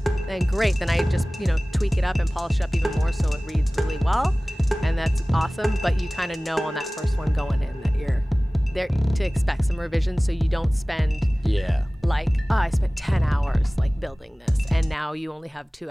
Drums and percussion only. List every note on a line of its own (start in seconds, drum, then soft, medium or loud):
0.06 kick loud
0.06 cross-stick loud
0.06 closed hi-hat medium
0.18 claves soft
0.41 kick loud
0.41 closed hi-hat soft
0.41 claves medium
0.52 closed hi-hat soft
0.55 closed hi-hat soft
0.58 closed hi-hat soft
0.61 closed hi-hat soft
0.64 kick loud
0.64 closed hi-hat soft
0.67 closed hi-hat soft
0.70 closed hi-hat medium
0.73 closed hi-hat medium
0.76 closed hi-hat soft
0.76 claves medium
0.87 kick soft
0.87 closed hi-hat medium
0.90 kick medium
0.90 closed hi-hat soft
0.92 closed hi-hat soft
0.94 kick medium
0.94 closed hi-hat soft
0.97 kick medium
0.97 cross-stick loud
0.97 closed hi-hat soft
0.99 kick medium
0.99 closed hi-hat medium
0.99 claves medium
1.07 kick loud
1.11 kick soft
1.13 kick medium
1.15 kick medium
1.18 kick medium
1.20 kick medium
1.34 closed hi-hat medium
1.34 claves medium
1.46 kick loud
1.46 closed hi-hat medium
1.57 claves medium
1.75 kick loud
1.80 closed hi-hat soft
1.92 kick loud
1.92 closed hi-hat medium
1.92 claves medium
2.15 kick loud
2.15 claves medium
2.27 closed hi-hat soft
2.39 closed hi-hat medium
2.50 kick loud
2.50 claves medium
2.62 closed hi-hat soft
2.73 kick loud
2.73 closed hi-hat medium
2.73 claves medium
2.76 claves medium
2.79 claves medium
2.82 cross-stick loud
2.82 closed hi-hat medium
2.82 claves soft
2.88 claves soft
2.91 closed hi-hat soft
2.91 claves soft
2.94 kick loud
2.94 claves soft
3.00 closed hi-hat soft
3.08 claves medium
3.20 kick loud
3.20 closed hi-hat soft
3.24 closed hi-hat soft
3.28 closed hi-hat soft
3.32 closed hi-hat medium
3.32 claves medium
3.49 closed hi-hat soft
3.55 kick loud
3.66 closed hi-hat soft
3.74 cross-stick loud
3.74 closed hi-hat soft
3.78 kick loud
3.78 closed hi-hat medium
3.90 claves medium
4.01 kick loud
4.13 closed hi-hat medium
4.25 kick loud
4.25 closed hi-hat medium
4.25 claves medium
4.48 closed hi-hat soft
4.48 claves medium
4.60 kick loud
4.60 closed hi-hat soft
4.63 closed hi-hat soft
4.67 cross-stick loud
4.67 closed hi-hat soft
4.71 closed hi-hat medium
4.83 kick loud
4.83 claves medium
5.06 kick loud
5.06 closed hi-hat medium
5.06 claves medium
5.18 closed hi-hat medium
5.29 kick loud
5.32 kick medium
5.34 kick medium
5.36 kick medium
5.39 kick soft
5.39 closed hi-hat soft
5.39 claves medium
5.64 kick loud
5.64 cross-stick loud
5.64 closed hi-hat medium
5.64 claves soft
5.68 claves soft
5.72 closed hi-hat soft
5.72 claves medium
5.76 claves medium
5.80 claves medium
5.84 kick loud
5.84 claves medium
5.99 closed hi-hat medium
5.99 claves soft
6.03 claves soft
6.07 closed hi-hat medium
6.07 claves soft
6.11 claves soft
6.15 claves soft
6.19 claves medium
6.22 claves medium
6.34 closed hi-hat soft
6.46 closed hi-hat medium
6.57 cross-stick loud
6.57 closed hi-hat medium
6.57 claves medium
6.80 closed hi-hat soft
6.80 claves medium
6.84 closed hi-hat soft
6.86 closed hi-hat medium
6.88 closed hi-hat soft
6.92 closed hi-hat medium
6.98 closed hi-hat medium
7.04 kick loud
7.27 kick loud
7.39 claves medium
7.50 kick loud
7.85 kick loud
7.85 claves soft
8.08 kick loud
8.32 kick loud
8.55 kick loud
8.66 claves soft
8.90 kick medium
8.93 kick medium
8.96 kick medium
8.98 kick medium
9.01 kick medium
9.04 kick loud
9.07 kick loud
9.10 kick loud
9.13 kick loud
9.25 claves soft
9.36 kick loud
9.60 kick loud
9.71 claves soft
9.94 kick loud
10.18 kick loud
10.41 kick loud
10.64 kick loud
10.99 kick loud
11.11 claves soft
11.15 claves soft
11.18 kick loud
11.18 claves soft
11.22 claves soft
11.26 claves soft
11.30 claves soft
11.46 kick loud
11.57 claves soft
11.69 kick loud
12.04 kick loud
12.27 kick loud
12.27 claves soft
12.31 claves soft
12.35 claves soft
12.38 claves soft
12.50 kick loud
12.73 kick loud
12.97 claves soft
13.08 kick loud
13.12 kick medium
13.16 kick medium
13.20 kick medium
13.24 kick soft
13.28 kick soft
13.32 kick loud
13.43 claves soft
13.55 kick loud
13.78 kick loud
14.48 kick loud
14.48 closed hi-hat medium
14.60 closed hi-hat soft
14.60 claves medium
14.63 closed hi-hat soft
14.67 kick loud
14.67 closed hi-hat soft
14.83 closed hi-hat medium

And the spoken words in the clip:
then great. Then I just you know tweak it up and polish it up even more so it reads really well, and that's awesome. But you kind of know on that first one going in that you're there to expect some revisions, so you don't spend Yeah. like oh, I spent ten hours like building this, and now you only have two